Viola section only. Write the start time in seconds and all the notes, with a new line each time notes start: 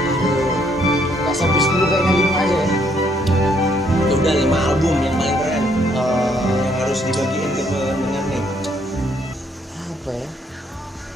Already playing: F3 D4
0.20 F3 D4
0.51 F3 D4
0.82 F3 D4
1.11 F3 D4
1.42 G3 D4
1.73 G3 D4
2.04 G3 D4
2.36 G3 D4
2.66 G3 D4
2.96 G3 D4
3.28 G3 D4
3.58 G3 D4
3.89 G3 E4
4.19 G3 E4
4.50 G3 E4
4.80 G3 E4
5.12 A3 C4
5.43 A3 C4
5.74 A3 C4
6.06 A3 C4
6.38 G3 C4
6.70 G3 C4
7.03 G3 C4
7.37 G3 C4
7.68 G3 D4
8.00 G3 D4
8.32 G3 D4
8.64 G3 D4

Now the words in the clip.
Aduh nggak sampai 10 kayaknya 5 aja ya. Ya udah 5 album yang paling keren. Eh, yang harus dibagiin ke pendengar nih. Apa ya?